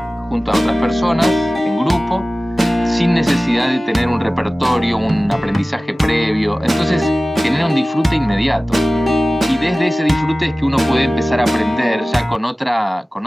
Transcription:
Already playing: A#1 A#2
0.52 G3 A#3 D#4 G4, snare, closed hi-hat
1.21 G3 A#3 D#4 G4, snare, closed hi-hat
1.55 D#4 G4
1.90 A#1 A#2, kick, closed hi-hat
2.58 F3 A#3 D4 F4, snare, closed hi-hat
3.26 F3 A#3 D4 F4, snare, closed hi-hat
3.60 D4 F4
3.95 F1 F2, kick, closed hi-hat
4.63 C3, snare
5.09 high tom
5.31 D3, mid tom
5.55 mid tom
5.99 D#2 D#3, kick, closed hi-hat
6.68 G3 A#3 D#4 G4, snare, closed hi-hat
7.02 D#4 G4
7.35 G3 A#3 D#4 G4, snare, closed hi-hat
7.70 D#4 G4
8.04 A#1 A#2, kick, closed hi-hat
8.72 G3 A#3 D#4 G4, snare, closed hi-hat
9.06 D#4 G4
9.40 G3 A#3 D#4 G4, snare, closed hi-hat
9.74 D#4 G4
10.09 D#2 D#3, kick, closed hi-hat
10.77 G3 A#3 D#4 G4, snare, closed hi-hat
11.45 G3 A#3 D#4 G4, snare, closed hi-hat
12.14 A#1 A#2, kick, closed hi-hat

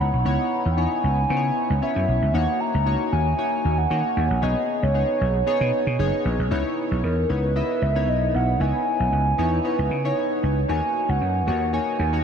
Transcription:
Already playing: B3 D#4 E4 C#5
0.00 F#5
0.13 B1
0.25 C#2 B3 D#4 E4 C#5 F#5
0.65 E2
0.72 G5
0.77 B3 D#4 E4 C#5 G#5
1.04 C#2
1.30 C#3 B3 D#4 E4 C5
1.37 C#5
1.70 C#2
1.82 B3 C#4 E4 C#5 E5
1.96 F#2
2.08 B1
2.22 C#2
2.34 D#2 A#3 D#4 F#4 C#5 F#5
2.60 A#5
2.74 C#2
2.86 A#3 D#4 F#4 C#5
3.12 D#2 G#5
3.38 A#3 D#4 F#4 C#5
3.65 D#2
3.78 F#5
3.90 D#3 A#3 D#4 F#4 C#5
4.17 D#2 F#5
4.30 A#1
4.42 B1 B3 D#4 G#4 C#5 D#5
4.83 C#2 C#5
4.94 B3 D#4 G#4 C#5
5.21 B1
5.46 B3 D#4 G#4 C#5
5.61 B2
5.87 B2
5.99 F#1 B3 D#4 G#4 C#5
6.25 A#1
6.39 B1
6.51 C#2 B3 D#4 E4 C#5
6.91 B1
7.03 E2 A#4
7.29 C#2 B3 D#4 E4 B4 C#5
7.56 B3 E4 D#5 E5
7.82 C#2 E5
7.95 B3 D#4 E4 C#5
8.08 B1 D#5
8.34 B1 F#5
8.60 C#2 B3 D#4 E4 C#5 G#5
9.00 B1
9.12 C#2
9.38 E2 B3 D#4 E4 C#5
9.64 B3 D#4 E4 B4 C#5
9.79 C#2
9.91 C#3
10.04 B3 D#4 E4 C#5
10.43 C#2
10.68 D#2 A#3 D#4 F#4 C#5 G#5
11.09 C#2 F#5
11.21 F#2
11.47 D#2 A#3 D#4 F#4 C#5 F#5
11.73 A#3 D#4 F#4 C#5 G#5
11.99 D#2
12.13 A#3 D#4 F#4 C#5

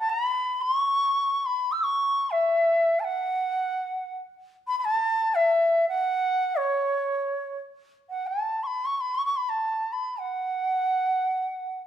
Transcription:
0.00 A5
0.10 B5
0.62 C6
0.77 C#6
1.46 B5
1.72 E6
1.79 E6
1.83 C#6
2.31 E5
3.00 A5
3.04 F#5
4.67 B5
4.79 B5
4.85 A5
5.35 E5
5.89 F#5
6.56 C#5
8.10 F#5
8.27 A5
8.63 B5 C#6
8.85 C#6
8.97 B5 C#6
9.15 C#6
9.26 C#6
9.37 B5
9.49 A5
9.92 B5
10.20 F#5

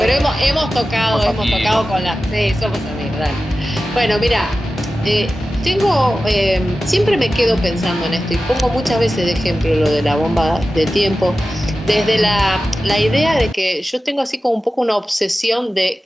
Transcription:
0.08 G1 G2, floor tom
0.19 D1 D2 A2 D3, kick, ride bell
0.45 D1 D2 A2, kick
0.59 D2 A2
0.71 D1 D2 A2, snare, ride bell
0.96 D1 D2 A2
1.10 D2 A2
1.22 D1 D2 A2, kick, ride bell
1.36 D2 A2
1.47 D1 D2 A2, kick
1.60 D2 A2
1.72 D2 A2, snare, ride bell
1.97 D1 D2 A2
2.12 D2 A2
2.23 D1 D2 A2, kick, ride bell
2.49 D1 D2 A2, kick
2.63 D2 A2
2.74 D1 D2 A2, snare, ride bell
3.01 D1 D2 A2
3.13 D2 A2
3.25 G#1 G#2 D#3 G#3, kick, ride bell
3.38 G#2 D#3
3.50 G#1 G#2 D#3, kick
3.64 G#2 D#3
3.76 A#1 A#2 F3 A#3, snare, ride bell
4.02 C#2 A#2 F3
4.14 A#2 F3
4.26 D1 D2 A2 D3, kick, ride bell
4.51 D1 D2 A2, kick
4.64 D2 A2
4.78 D1 D2 A2, snare, ride bell
5.03 D1 D2 A2
5.16 D2 A2
5.28 D1 D2 A2, kick, ride bell
5.40 D2 A2
5.53 D1 D2 A2, kick
5.66 D2 A2
5.78 D2 A2, snare, ride bell
6.03 D1 D2 A2
6.16 D2 A2
6.30 D1 D2 A2, kick, ride bell
6.56 D1 D2 A2, kick
6.68 D2 A2
6.81 D1 D2 A2, snare, ride bell
7.06 D1 D2 A2
7.19 D2 A2
7.32 A#1 A#2 F3 A#3, kick, ride bell
7.45 A#2 F3
7.58 G1 A#2 F3, kick
7.70 A#2 F3
7.82 A#1 A#2 F3 A#3, snare, ride bell
8.08 A#1 A#2 F3
8.21 A#2 F3
8.34 D1 D2 A2 D3, kick, ride bell
8.60 D1 D2 A2, kick
8.73 D2 A2
8.85 D1 D2 A2, snare, ride bell
9.10 D1 D2 A2
9.24 D2 A2
9.36 D1 D2 A2, kick, ride bell
9.49 D2 A2
9.61 D1 D2 A2, kick
9.74 D2 A2
9.86 D2 A2, snare, ride bell
10.11 D1 D2 A2
10.25 D2 A2
10.37 D1 D2 A2, kick, ride bell
10.62 D1 D2 A2, kick
10.75 D2 A2
10.87 D1 D2 A2, snare, ride bell
11.12 D1 D2 A2
11.25 D2 A2
11.38 G#1 G#2 D#3 G#3, kick, ride bell
11.50 G#2 D#3
11.63 G#1 G#2 D#3, kick
11.75 G#2 D#3
11.88 A#1 A#2 F3 A#3, snare, ride bell
12.14 A#1 A#2 F3
12.27 A#2 F3
12.39 D1 D2 A2 D3, kick, ride bell
12.64 D1 D2 A2, kick
12.77 D2 A2
12.89 D1 D2 A2, snare, ride bell
13.15 D1 D2 A2
13.29 D2 A2
13.39 D1 D2 A2, kick, ride bell

